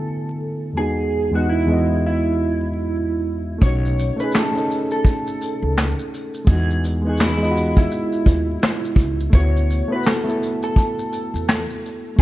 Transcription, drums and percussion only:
3.62 kick loud
3.62 shaker medium
3.85 shaker soft
3.99 closed hi-hat medium
3.99 shaker medium
4.20 shaker soft
4.32 snare loud
4.32 clap medium
4.32 shaker medium
4.57 shaker soft
4.71 closed hi-hat medium
4.71 shaker soft
4.91 shaker soft
5.05 kick medium
5.05 shaker medium
5.27 shaker soft
5.41 closed hi-hat medium
5.41 shaker soft
5.78 snare loud
5.78 clap medium
5.78 shaker medium
5.99 shaker soft
6.14 closed hi-hat medium
6.14 shaker soft
6.34 shaker soft
6.47 kick loud
6.47 shaker medium
6.70 shaker soft
6.84 closed hi-hat medium
6.84 shaker medium
7.17 snare loud
7.17 clap medium
7.17 shaker medium
7.43 shaker soft
7.57 closed hi-hat medium
7.57 shaker soft
7.76 kick medium
7.76 shaker soft
7.92 shaker medium
8.13 shaker medium
8.26 kick medium
8.26 closed hi-hat medium
8.26 shaker soft
8.63 snare loud
8.63 clap medium
8.63 shaker medium
8.85 shaker medium
8.96 kick loud
9.00 closed hi-hat medium
9.00 shaker soft
9.20 shaker soft
9.33 kick loud
9.33 shaker medium
9.57 shaker soft
9.70 closed hi-hat medium
9.70 shaker medium
10.04 snare loud
10.04 clap medium
10.04 shaker medium
10.29 shaker soft
10.43 closed hi-hat medium
10.43 shaker soft
10.63 shaker medium
10.76 kick medium
10.76 shaker medium
10.99 shaker soft
11.13 closed hi-hat medium
11.13 shaker medium
11.35 shaker medium
11.49 snare loud
11.49 clap medium
11.49 shaker medium
11.70 shaker soft
11.86 closed hi-hat medium
11.86 shaker soft

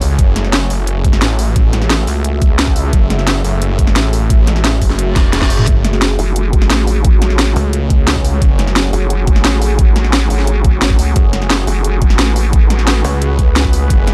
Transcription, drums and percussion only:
0.02 open hi-hat medium
0.19 kick loud
0.19 closed hi-hat medium
0.36 snare soft
0.36 closed hi-hat medium
0.44 snare soft
0.53 snare loud
0.53 closed hi-hat medium
0.70 open hi-hat medium
0.87 closed hi-hat medium
1.04 kick loud
1.04 closed hi-hat medium
1.13 snare soft
1.22 snare loud
1.22 closed hi-hat medium
1.39 open hi-hat medium
1.56 kick loud
1.56 closed hi-hat medium
1.73 snare soft
1.73 closed hi-hat medium
1.82 snare soft
1.90 snare loud
1.90 closed hi-hat medium
2.07 open hi-hat medium
2.24 closed hi-hat medium
2.42 kick loud
2.42 closed hi-hat medium
2.59 snare loud
2.59 closed hi-hat medium
2.67 kick medium
2.76 open hi-hat medium
2.93 kick loud
2.93 closed hi-hat loud
3.10 snare soft
3.10 closed hi-hat medium
3.19 snare soft
3.27 snare loud
3.27 closed hi-hat loud
3.44 open hi-hat medium
3.62 closed hi-hat medium
3.79 kick loud
3.79 closed hi-hat medium
3.87 snare soft
3.96 snare loud
3.96 closed hi-hat loud
4.13 open hi-hat medium
4.30 kick loud
4.30 closed hi-hat loud
4.47 snare soft
4.47 closed hi-hat medium
4.56 snare soft
4.64 snare loud
4.64 closed hi-hat loud
4.82 kick medium
4.82 open hi-hat medium
4.90 snare soft
4.99 closed hi-hat loud
5.16 kick loud
5.16 snare medium
5.16 closed hi-hat medium
5.33 snare medium
5.33 closed hi-hat loud
5.42 kick medium
5.42 snare medium
5.50 open hi-hat medium
5.59 mid tom medium
5.67 kick loud
5.67 closed hi-hat loud
5.85 snare soft
5.85 closed hi-hat medium
5.93 snare soft
6.02 snare loud
6.02 closed hi-hat loud
6.19 open hi-hat medium
6.36 closed hi-hat loud
6.53 kick loud
6.53 closed hi-hat medium
6.62 snare medium
6.70 snare loud
6.70 closed hi-hat loud
6.87 open hi-hat medium
7.05 kick loud
7.05 closed hi-hat medium
7.22 snare soft
7.22 closed hi-hat medium
7.30 snare soft
7.39 snare loud
7.39 closed hi-hat loud
7.56 open hi-hat medium
7.73 closed hi-hat medium
7.90 kick loud
7.90 closed hi-hat medium
8.07 snare loud
8.07 closed hi-hat medium
8.16 kick medium
8.25 open hi-hat medium
8.42 kick loud
8.42 closed hi-hat medium
8.59 snare soft
8.59 closed hi-hat medium
8.67 snare soft
8.76 snare loud
8.76 closed hi-hat medium
8.93 open hi-hat medium
9.10 closed hi-hat medium
9.27 kick loud
9.27 closed hi-hat medium
9.36 snare soft
9.44 snare loud
9.44 closed hi-hat medium
9.62 open hi-hat medium
9.79 kick loud
9.79 closed hi-hat medium
9.96 snare soft
9.96 closed hi-hat medium
10.04 snare soft
10.13 snare loud
10.13 closed hi-hat medium
10.30 open hi-hat medium
10.39 snare soft
10.47 closed hi-hat medium
10.64 kick loud
10.64 closed hi-hat medium
10.82 snare loud
10.82 closed hi-hat medium
10.90 kick medium
10.99 open hi-hat medium
11.16 kick loud
11.16 closed hi-hat medium
11.33 snare soft
11.33 closed hi-hat medium
11.42 snare soft
11.50 snare loud
11.50 closed hi-hat medium
11.67 open hi-hat medium
11.84 closed hi-hat medium
12.02 kick loud
12.02 closed hi-hat medium
12.10 snare soft
12.19 snare loud
12.19 closed hi-hat medium
12.36 open hi-hat medium
12.53 kick loud
12.53 closed hi-hat medium
12.70 snare soft
12.70 closed hi-hat medium
12.79 snare soft
12.87 snare loud
12.87 closed hi-hat medium
13.05 open hi-hat medium
13.22 closed hi-hat medium
13.39 kick loud
13.39 closed hi-hat medium
13.56 snare loud
13.56 closed hi-hat medium
13.65 kick medium
13.73 open hi-hat medium
13.90 kick loud
13.90 closed hi-hat medium
14.07 snare soft
14.07 closed hi-hat medium

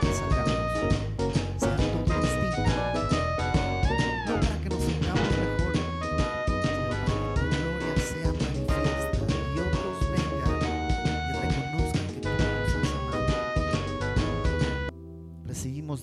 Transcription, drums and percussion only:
0.01 kick loud
0.01 snare loud
0.01 closed hi-hat medium
0.01 tambourine medium
0.30 kick loud
0.30 closed hi-hat medium
0.30 tambourine medium
0.45 snare loud
0.45 closed hi-hat medium
0.45 tambourine loud
0.75 closed hi-hat medium
0.75 tambourine medium
0.90 kick medium
0.90 snare loud
0.90 closed hi-hat loud
0.90 tambourine medium
1.19 closed hi-hat medium
1.19 tambourine medium
1.28 snare soft
1.33 snare loud
1.33 closed hi-hat loud
1.33 tambourine loud
1.62 closed hi-hat medium
1.62 tambourine medium
1.77 kick loud
1.77 snare loud
1.77 closed hi-hat medium
1.77 tambourine medium
2.07 kick medium
2.07 closed hi-hat medium
2.07 tambourine medium
2.21 snare loud
2.21 closed hi-hat medium
2.21 tambourine loud
2.51 closed hi-hat medium
2.51 tambourine medium
2.66 kick medium
2.66 snare loud
2.66 closed hi-hat loud
2.66 tambourine medium
2.94 closed hi-hat medium
2.94 tambourine medium
3.09 snare loud
3.09 closed hi-hat loud
3.09 tambourine loud
3.39 closed hi-hat medium
3.39 tambourine soft
3.54 kick loud
3.54 snare loud
3.54 closed hi-hat medium
3.54 tambourine medium
3.83 kick loud
3.83 closed hi-hat medium
3.83 tambourine medium
3.98 snare loud
3.98 closed hi-hat medium
3.98 tambourine loud
4.27 closed hi-hat medium
4.27 tambourine medium
4.42 kick medium
4.42 snare loud
4.42 closed hi-hat loud
4.42 tambourine loud
4.71 closed hi-hat medium
4.71 tambourine soft
4.80 snare soft
4.86 snare medium
4.86 tambourine medium
5.01 snare medium
5.15 snare loud
5.15 tambourine medium
5.23 snare medium
5.30 kick loud
5.30 snare loud
5.30 closed hi-hat medium
5.30 tambourine medium
5.59 kick medium
5.59 closed hi-hat medium
5.59 tambourine soft
5.74 snare loud
5.74 closed hi-hat medium
5.74 tambourine loud
6.03 closed hi-hat medium
6.03 tambourine medium
6.18 kick medium
6.18 snare loud
6.18 closed hi-hat medium
6.18 tambourine medium
6.47 kick medium
6.47 closed hi-hat medium
6.47 tambourine soft
6.62 snare loud
6.62 closed hi-hat medium
6.62 tambourine medium
6.91 closed hi-hat medium
6.91 tambourine soft
7.06 kick medium
7.06 snare loud
7.06 closed hi-hat medium
7.06 tambourine medium
7.36 kick medium
7.36 closed hi-hat medium
7.36 tambourine medium
7.51 snare loud
7.51 closed hi-hat medium
7.51 tambourine loud
7.80 closed hi-hat soft
7.80 tambourine medium
7.96 kick medium
7.96 snare loud
7.96 closed hi-hat medium
7.96 tambourine medium
8.25 kick medium
8.25 closed hi-hat medium
8.25 tambourine soft
8.34 snare soft
8.39 snare loud
8.39 closed hi-hat loud
8.39 tambourine medium
8.54 closed hi-hat medium
8.68 kick loud
8.68 closed hi-hat medium
8.68 tambourine soft
8.84 snare loud
8.84 closed hi-hat medium
8.84 tambourine medium
9.13 kick medium
9.13 closed hi-hat medium
9.13 tambourine medium
9.28 snare loud
9.28 closed hi-hat medium
9.28 tambourine medium
9.57 closed hi-hat medium
9.57 tambourine medium
9.73 kick medium
9.73 snare loud
9.73 closed hi-hat medium
9.73 tambourine medium
10.01 kick medium
10.01 closed hi-hat medium
10.01 tambourine soft
10.17 snare loud
10.17 closed hi-hat loud
10.17 tambourine medium
10.46 kick loud
10.46 closed hi-hat medium
10.46 tambourine soft
10.61 snare loud
10.61 closed hi-hat medium
10.61 tambourine medium
10.89 kick medium
10.89 closed hi-hat medium
10.89 tambourine soft
11.05 snare loud
11.05 closed hi-hat medium
11.05 tambourine loud
11.34 closed hi-hat medium
11.34 tambourine medium
11.50 kick medium
11.50 snare medium
11.50 closed hi-hat medium
11.50 tambourine medium
11.78 kick medium
11.78 closed hi-hat medium
11.78 tambourine medium
11.94 snare loud
11.94 closed hi-hat medium
11.94 tambourine loud
12.09 closed hi-hat soft
12.23 closed hi-hat medium
12.23 tambourine soft
12.39 kick loud
12.39 snare loud
12.39 closed hi-hat medium
12.39 tambourine medium
12.68 kick medium
12.68 closed hi-hat medium
12.68 tambourine medium
12.83 snare loud
12.83 closed hi-hat medium
12.83 tambourine loud
13.12 closed hi-hat medium
13.12 tambourine medium
13.27 kick medium
13.27 snare loud
13.27 closed hi-hat medium
13.27 tambourine medium
13.56 kick medium
13.56 closed hi-hat medium
13.56 tambourine soft
13.66 snare soft
13.71 snare loud
13.71 closed hi-hat loud
13.71 tambourine loud
13.87 closed hi-hat medium
14.01 closed hi-hat medium
14.01 tambourine medium
14.16 kick loud
14.16 snare loud
14.16 closed hi-hat medium
14.16 tambourine medium
14.44 kick medium
14.44 closed hi-hat medium
14.44 tambourine medium
14.59 snare medium
14.59 closed hi-hat medium
14.59 tambourine medium

